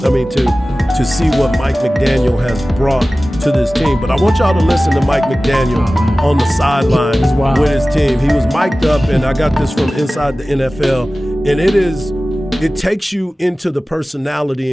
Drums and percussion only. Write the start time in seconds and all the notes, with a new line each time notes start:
0.00 closed hi-hat
0.03 kick, closed hi-hat
0.06 closed hi-hat
0.08 closed hi-hat
0.14 closed hi-hat
0.37 snare, closed hi-hat
0.48 kick, closed hi-hat
0.80 kick, closed hi-hat, claves
0.90 closed hi-hat
1.11 claves
1.22 kick, closed hi-hat
1.24 closed hi-hat
1.27 closed hi-hat
1.30 snare, closed hi-hat
1.32 closed hi-hat
1.35 closed hi-hat
1.38 closed hi-hat
1.40 closed hi-hat
1.43 closed hi-hat
1.54 kick, closed hi-hat, claves
1.64 closed hi-hat
1.69 closed hi-hat
1.75 closed hi-hat
1.80 closed hi-hat
1.96 kick, claves
2.06 snare, closed hi-hat
2.17 closed hi-hat
2.27 kick
2.49 closed hi-hat, claves
2.56 closed hi-hat
2.59 closed hi-hat
2.63 closed hi-hat
2.70 kick
2.91 closed hi-hat
3.01 kick, snare, closed hi-hat
3.12 claves
3.17 closed hi-hat
3.23 closed hi-hat
3.33 closed hi-hat
3.44 closed hi-hat
3.54 kick
3.75 snare
3.86 kick, closed hi-hat
4.18 closed hi-hat, claves
4.28 kick, closed hi-hat
4.49 claves
4.60 kick, closed hi-hat
4.70 snare, closed hi-hat
4.81 closed hi-hat
4.92 closed hi-hat, claves
5.02 kick, closed hi-hat
5.13 closed hi-hat
5.23 cowbell
5.34 kick, claves
5.44 snare, closed hi-hat
5.55 closed hi-hat
5.60 closed hi-hat
5.66 closed hi-hat
5.71 closed hi-hat
5.76 kick
5.87 closed hi-hat
5.97 closed hi-hat
6.08 kick
6.18 cowbell
6.39 snare, closed hi-hat
6.50 kick, closed hi-hat, claves
6.61 closed hi-hat
6.71 closed hi-hat
6.82 kick, closed hi-hat
7.13 snare, closed hi-hat
7.24 kick, closed hi-hat
7.56 kick, closed hi-hat, claves
7.66 closed hi-hat
7.87 claves
7.98 kick, closed hi-hat
8.08 snare, closed hi-hat
8.19 closed hi-hat
8.30 kick, closed hi-hat, claves
8.51 closed hi-hat
8.61 cowbell
8.72 kick, claves
8.82 snare, closed hi-hat
8.86 closed hi-hat
8.89 closed hi-hat
8.93 closed hi-hat
9.04 kick
9.35 closed hi-hat
9.46 kick
9.48 kick
9.51 kick
9.54 kick
9.56 kick, cross-stick, cowbell
9.59 kick
9.62 kick
9.64 kick, closed hi-hat
9.77 kick, cross-stick, snare, closed hi-hat
9.80 kick
9.83 kick
9.85 kick, cross-stick, closed hi-hat, claves
9.95 cross-stick, closed hi-hat
10.02 cross-stick
10.09 cross-stick, closed hi-hat, claves
10.83 snare
11.68 snare
12.52 snare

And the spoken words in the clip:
I mean to to see what Mike McDaniel has brought to this team. But I want y'all to listen to Mike McDaniel Oh, on the sideline He's wild. with his team. He was mic'd up, and I got this from inside the NFL, and it is it takes you into the personality.